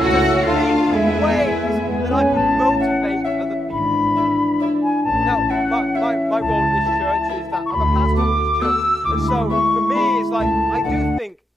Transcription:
0.00 0.41 C#2 medium
0.00 0.92 A3 medium
0.00 0.43 C#4 medium
0.00 0.12 C#4 medium
0.00 0.43 E4 medium
0.00 0.46 F#4 loud
0.00 0.12 A4 medium
0.00 0.48 E5 medium
0.00 0.45 F#5 medium
0.00 0.46 F#5 medium
0.00 0.47 F#5 medium
0.13 0.24 E4 medium
0.13 0.24 C#5 soft
0.23 0.35 C#4 medium
0.23 0.35 A4 medium
0.36 0.47 E4 medium
0.36 0.47 C#5 medium
0.46 0.88 D2 medium
0.46 0.93 A3 medium
0.46 0.93 D4 medium
0.46 0.93 F4 medium
0.46 0.58 F4 medium
0.46 0.58 A4 medium
0.46 0.92 F5 medium
0.46 0.93 F5 medium
0.46 0.92 A5 medium
0.59 0.70 D4 medium
0.59 0.69 F4 medium
0.70 0.82 F4 soft
0.70 0.82 A4 soft
0.82 0.94 D4 medium
0.82 0.94 F4 medium
0.93 1.35 E2 medium
0.93 1.05 G#3 medium
0.93 2.09 G#3 medium
0.93 1.36 G#3 medium
0.93 2.09 B3 medium
0.93 1.37 B3 medium
0.93 1.87 E4 medium
0.93 1.05 G#4 soft
0.93 1.85 E5 medium
0.93 1.86 E5 medium
0.93 1.88 E5 medium
0.93 2.08 G#5 medium
1.06 1.17 B3 soft
1.06 1.17 B4 soft
1.17 1.29 G#3 soft
1.17 1.29 G#4 soft
1.29 1.41 B3 medium
1.29 1.41 B4 soft
1.40 1.82 E2 medium
1.40 1.51 G#3 medium
1.40 1.52 G#3 soft
1.40 1.52 G#4 soft
1.53 1.64 B3 soft
1.53 1.64 B4 soft
1.65 1.76 G#3 soft
1.65 1.75 A3 medium
1.65 1.76 G#4 soft
1.77 1.88 B3 soft
1.77 1.88 B4 soft
1.87 2.29 E2 medium
1.87 1.99 G#3 medium
1.87 2.10 B3 medium
1.87 1.99 G#4 soft
2.00 2.11 B3 soft
2.00 2.11 B4 soft
2.11 2.23 G#3 soft
2.11 2.34 C#4 medium
2.11 2.23 G#4 soft
2.11 2.33 G#5 medium
2.23 2.35 B3 soft
2.23 2.34 B4 soft
2.33 2.72 A1 medium
2.33 2.72 A2 medium
2.33 5.01 E3 soft
2.33 3.67 C#4 soft
2.33 2.79 A5 medium
2.79 2.89 C#4 soft
2.79 2.88 C#5 soft
2.79 2.87 E5 soft
2.79 3.26 F#5 medium
3.24 3.34 C#4 soft
3.24 3.33 C#5 soft
3.24 3.70 E5 medium
3.24 3.33 E5 soft
3.71 4.09 G#1 medium
3.71 4.08 G#2 medium
3.71 5.03 D4 soft
3.71 4.59 B5 medium
4.16 4.25 E4 soft
4.16 4.25 D5 soft
4.16 4.24 E5 soft
4.61 4.70 E4 soft
4.61 4.69 D5 soft
4.61 4.69 E5 soft
4.82 5.03 G#5 medium
5.03 5.43 A1 medium
5.03 5.42 A2 medium
5.03 7.69 E3 soft
5.03 6.38 C#4 soft
5.03 5.51 A5 medium
5.49 5.58 E4 soft
5.49 5.58 C#5 soft
5.49 5.57 E5 soft
5.49 5.96 F#5 medium
5.95 6.03 E4 soft
5.95 6.03 C#5 soft
5.95 6.40 E5 medium
5.95 6.04 E5 soft
6.40 6.77 C#2 medium
6.40 6.78 C#2 medium
6.40 7.71 E4 soft
6.40 7.27 A5 medium
6.85 6.93 E4 soft
6.85 6.93 A4 soft
6.85 6.94 E5 soft
7.29 7.37 E4 medium
7.29 7.37 A4 soft
7.29 7.37 E5 medium
7.51 7.57 A5 medium
7.65 7.71 C#6 medium
7.72 8.09 D2 medium
7.72 8.10 D2 medium
7.72 8.88 A3 medium
7.72 8.88 F#4 soft
7.72 8.16 B5 medium
8.16 8.25 B3 soft
8.16 8.25 A4 medium
8.16 8.26 F#5 soft
8.16 8.63 D6 medium
8.61 8.69 B3 soft
8.61 8.69 A4 medium
8.61 8.70 F#5 medium
8.61 9.04 E6 medium
9.04 9.42 D2 medium
9.04 9.43 D2 medium
9.04 10.37 G#3 medium
9.04 10.81 E4 soft
9.04 9.10 D6 medium
9.28 9.34 B5 medium
9.50 9.58 B3 soft
9.50 9.59 G#4 soft
9.50 9.59 E5 medium
9.50 9.93 C#6 medium
9.94 10.03 B3 soft
9.94 10.03 G#4 medium
9.94 10.04 E5 soft
9.94 10.16 B5 medium
10.39 10.77 C#2 medium
10.39 10.47 A3 soft
10.39 11.19 A3 soft
10.39 10.48 A4 soft
10.39 10.48 E5 soft
10.39 10.81 A5 medium
10.83 11.19 D2 soft
10.83 11.19 D2 medium
10.83 10.93 A3 soft
10.83 11.19 D4 soft
10.83 10.93 A4 soft
10.83 10.93 D5 soft
10.83 11.19 F#5 medium

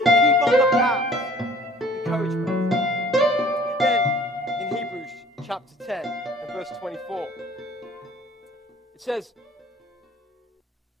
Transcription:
0.06 0.68 A2 medium
0.06 0.47 F5 loud
0.47 0.72 C5 medium
0.72 1.34 C#4 medium
0.72 1.11 G5 medium
1.12 1.79 E5 medium
1.39 2.00 A2 medium
1.81 2.71 A4 soft
2.06 2.46 E3 medium
2.47 2.72 F#3 medium
2.71 3.33 G3 medium
2.71 3.40 F5 medium
3.13 4.05 D5 medium
3.39 4.00 G4 medium
3.39 3.80 G5 medium
3.80 4.46 F5 loud
4.05 4.66 D3 medium
4.47 4.71 F5 medium
4.71 5.32 G4 medium
4.71 5.35 F5 soft
5.38 5.99 D3 medium
5.80 6.25 C5 soft
6.04 6.65 F#4 medium
6.04 6.26 F5 loud
6.26 6.70 D5 medium
6.49 6.70 F5 medium
6.71 7.32 A2 medium
6.71 6.92 D5 medium
6.94 7.37 C5 medium
7.12 7.16 A4 soft
7.16 7.57 A4 medium
7.36 7.80 F#4 medium
7.36 8.25 C5 medium
7.58 8.02 A4 medium
7.82 8.03 F4 medium
8.02 8.63 D3 medium
8.02 9.10 A4 loud
8.43 9.34 C5 soft
8.69 9.29 F#4 medium
9.35 9.96 A2 medium
9.35 9.57 A4 medium
9.35 9.58 D5 loud
9.59 9.78 A4 medium
9.59 10.46 C5 loud
9.79 10.01 F4 medium
9.79 10.61 A4 medium
10.03 10.61 F#4 medium

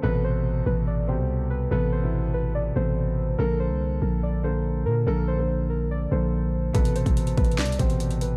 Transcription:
0.02 0.64 A1 loud
0.02 0.63 B2 loud
0.02 0.62 C3 loud
0.02 0.63 A4 loud
0.02 0.23 B4 loud
0.24 0.64 C5 medium
0.66 1.20 A1 loud
0.66 0.86 B4 medium
0.87 1.07 D5 medium
1.07 1.53 B2 medium
1.07 1.52 C3 medium
1.07 1.53 G4 medium
1.07 1.48 C5 medium
1.19 1.69 C2 loud
1.50 1.70 B4 medium
1.71 2.72 A1 loud
1.71 1.93 C3 medium
1.71 1.94 B3 loud
1.71 1.94 A4 loud
1.71 1.91 B4 loud
1.92 2.32 C5 medium
2.02 2.55 B2 medium
2.02 2.55 C3 medium
2.02 2.55 E4 medium
2.34 2.53 B4 medium
2.55 2.74 D5 medium
2.75 3.36 A1 loud
2.75 3.21 B2 medium
2.75 3.20 C3 medium
2.75 3.21 A4 medium
2.75 3.35 C5 medium
3.38 3.72 A#1 loud
3.38 3.98 D3 loud
3.38 3.99 A#3 medium
3.38 3.99 A4 loud
3.38 3.58 A#4 loud
3.60 3.99 C5 medium
3.71 4.00 C2 loud
4.02 4.87 A#1 loud
4.02 4.21 A#4 medium
4.23 4.42 D5 medium
4.43 4.88 D3 medium
4.43 4.88 A#3 medium
4.43 4.89 A4 medium
4.43 4.83 C5 medium
4.86 5.06 A#2 loud
4.86 5.05 A#4 medium
5.06 6.08 A#1 loud
5.06 5.29 D3 loud
5.06 5.29 A#3 medium
5.06 5.30 A4 loud
5.06 5.26 A#4 loud
5.28 5.67 C5 medium
5.38 5.90 D3 medium
5.38 5.90 A#3 medium
5.38 5.91 A4 medium
5.70 5.89 A#4 medium
5.91 6.10 D5 medium
6.11 6.72 A#1 loud
6.11 6.56 D3 medium
6.11 6.56 A#3 medium
6.11 6.57 A4 medium
6.11 6.71 C5 medium
6.73 7.05 A1 loud
6.73 7.34 B2 loud
6.73 7.33 C3 loud
6.73 7.34 A4 loud
6.73 6.94 B4 loud
6.73 kick loud
6.73 closed hi-hat medium
6.85 closed hi-hat medium
6.96 7.35 C5 medium
6.96 closed hi-hat medium
7.06 7.36 A1 loud
7.06 kick medium
7.06 closed hi-hat medium
7.17 closed hi-hat medium
7.27 closed hi-hat medium
7.37 7.60 A1 loud
7.37 7.57 B4 medium
7.37 kick loud
7.37 closed hi-hat soft
7.45 closed hi-hat soft
7.51 closed hi-hat medium
7.58 7.78 C2 loud
7.58 7.78 D5 medium
7.58 snare loud
7.58 clap medium
7.58 closed hi-hat medium
7.65 closed hi-hat medium
7.72 closed hi-hat medium
7.79 8.37 A1 loud
7.79 8.24 B2 medium
7.79 8.24 C3 medium
7.79 8.24 G4 medium
7.79 8.19 C5 medium
7.79 kick loud
7.79 closed hi-hat medium
7.90 closed hi-hat medium
8.00 closed hi-hat medium
8.11 closed hi-hat medium
8.21 8.37 B4 medium
8.21 closed hi-hat medium

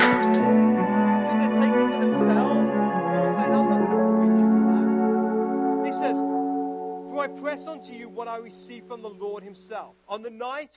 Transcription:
0.00 0.43 F#3 soft
0.00 0.18 B3 medium
0.00 0.44 F#4 soft
0.00 2.13 F#4 medium
0.00 0.45 A4 soft
0.00 0.41 C#5 medium
0.00 0.45 C#5 medium
0.00 2.13 A5 medium
0.00 clap loud
0.00 closed hi-hat medium
0.12 0.43 F#1 loud
0.22 0.39 A3 medium
0.22 closed hi-hat medium
0.34 closed hi-hat medium
0.40 2.11 B2 medium
0.40 2.12 B3 medium
0.44 0.75 A3 loud
0.44 2.14 D4 medium
0.44 2.15 B4 medium
0.44 2.15 D5 medium
0.49 2.16 B4 medium
0.77 0.85 F#3 medium
0.87 1.28 G#3 medium
1.30 1.47 A3 medium
1.52 1.69 A3 medium
1.74 1.91 B3 medium
1.95 2.12 A3 medium
2.11 3.41 C#3 medium
2.11 3.42 C#4 medium
2.17 2.48 G#3 medium
2.17 3.88 F4 medium
2.17 3.44 F4 medium
2.17 3.88 G#4 medium
2.17 3.45 G#4 medium
2.17 3.88 C#5 medium
2.17 3.88 G#5 medium
2.49 2.67 A3 medium
2.72 2.89 G#3 medium
2.93 3.01 F#3 medium
3.03 3.34 F3 medium
3.36 3.44 G#3 medium
3.45 3.88 C#3 soft
3.45 3.63 A3 medium
3.45 3.89 C#4 soft
3.45 3.90 F4 soft
3.49 3.91 G#4 medium
3.68 3.85 G#3 medium
3.80 8.13 F#3 medium
3.86 5.15 A3 medium
3.86 8.11 C#4 medium
3.86 8.19 F#4 medium
3.86 8.11 F#4 medium
3.86 8.11 A4 medium
3.86 8.11 F#5 medium
3.92 8.25 A4 medium
3.98 8.31 C#5 medium

